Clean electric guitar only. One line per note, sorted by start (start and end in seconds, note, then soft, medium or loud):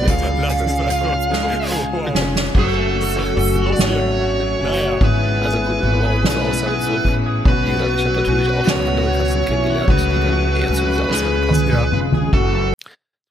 0.00 0.16 F#3 medium
0.00 0.16 B3 medium
0.00 0.15 F#4 medium
0.00 0.16 B4 medium
0.08 2.55 C#3 medium
0.48 2.15 C#4 medium
0.90 2.63 F4 medium
1.31 2.63 G#3 medium
1.72 2.57 G#4 medium
2.15 2.77 C#4 medium
2.56 3.78 F#2 medium
2.56 2.97 F#4 medium
2.77 3.98 A3 soft
2.98 3.58 F#4 medium
3.18 4.40 F#3 medium
3.38 4.61 C#4 medium
3.59 3.78 F#4 medium
3.79 5.01 F#2 medium
3.79 4.20 F#4 medium
3.99 5.09 A3 medium
4.21 4.81 F#4 medium
4.41 5.10 F#3 medium
4.61 5.26 C#4 medium
4.83 5.02 F#4 medium
5.02 6.24 G#2 medium
5.02 5.43 G#4 medium
5.23 6.45 B3 medium
5.45 6.04 G#4 medium
5.64 6.85 E3 medium
5.85 7.07 C#4 medium
6.05 6.24 G#4 medium
6.25 7.46 G#2 medium
6.25 6.65 G#4 medium
6.45 7.67 B3 medium
6.66 7.25 G#4 medium
6.87 7.55 E3 medium
7.08 7.71 C#4 medium
7.26 7.46 G#4 medium
7.48 8.65 B2 medium
7.48 7.87 F#4 medium
7.68 8.87 B3 medium
7.88 8.46 F#4 medium
8.08 9.28 F#3 medium
8.28 9.50 C#4 medium
8.46 8.67 F#4 medium
8.66 9.88 B2 medium
8.66 9.09 F#4 medium
8.88 9.97 B3 medium
9.09 9.69 F#4 medium
9.29 9.97 F#3 medium
9.51 10.71 C#4 medium
9.70 9.89 F#4 medium
9.90 11.10 C#3 medium
9.90 10.30 F#4 medium
10.11 11.20 A3 medium
10.31 10.91 F#4 medium
10.52 11.20 F#3 medium
10.71 11.31 C#4 medium
10.92 11.11 F#4 medium
11.11 12.42 C#3 medium
11.11 11.52 G#4 soft
11.31 12.54 C#4 medium
11.53 12.13 G#4 medium
11.73 12.42 G#3 medium
11.93 12.42 F4 medium
12.14 12.34 G#4 medium
12.33 12.74 F#2 medium
12.33 12.74 F#4 medium
12.54 12.74 A3 medium